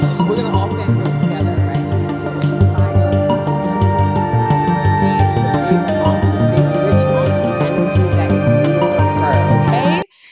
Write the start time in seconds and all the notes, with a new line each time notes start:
Already playing: D3 G3 F4 A#4 F5
0.02 D3, closed hi-hat
0.19 F3, closed hi-hat, low woodblock
0.37 G2, closed hi-hat
0.54 G2, closed hi-hat, low woodblock
0.71 G2, closed hi-hat
0.88 A#2, closed hi-hat
1.05 D3, closed hi-hat
1.23 F3, closed hi-hat
1.40 G2, closed hi-hat
1.57 G2, closed hi-hat
1.75 D3, closed hi-hat
1.92 G2, closed hi-hat
2.09 D4, closed hi-hat
2.26 D4, closed hi-hat
2.44 D3, closed hi-hat
2.61 G2, closed hi-hat
2.78 G2 D5 G5, closed hi-hat
2.95 G2, closed hi-hat
3.12 G2, closed hi-hat
3.30 A#2, closed hi-hat, low woodblock
3.47 D3 A#5, closed hi-hat
3.64 F3, closed hi-hat
3.81 G2, closed hi-hat
3.99 G2, closed hi-hat
4.16 G2 A5, closed hi-hat
4.33 A#2, closed hi-hat
4.50 D3, closed hi-hat
4.68 F3, closed hi-hat
4.85 G2, closed hi-hat
5.02 G2, closed hi-hat
5.19 G2 C5 G5, closed hi-hat
5.36 A#2, closed hi-hat
5.54 D3 F5, closed hi-hat
5.71 F3, closed hi-hat
5.88 G2 D#5, closed hi-hat
6.05 G2, closed hi-hat, low woodblock
6.23 G2, closed hi-hat
6.40 A#2, closed hi-hat
6.57 D3 D5, closed hi-hat
6.74 F3, closed hi-hat
6.92 G2 C5, closed hi-hat
7.09 G2, closed hi-hat
7.26 G2 D5, closed hi-hat
7.43 A#2, closed hi-hat
7.61 D3, closed hi-hat
7.78 F3, closed hi-hat
7.95 G2, closed hi-hat
8.12 G2, closed hi-hat
8.30 G2 D5, closed hi-hat
8.47 A#2, closed hi-hat
8.64 D3, closed hi-hat
8.81 F3, closed hi-hat, low woodblock
8.98 G2 A#5, closed hi-hat
9.16 G2, closed hi-hat
9.33 G2, closed hi-hat
9.50 A#2, closed hi-hat
9.67 D3 A5, closed hi-hat
9.85 F3, closed hi-hat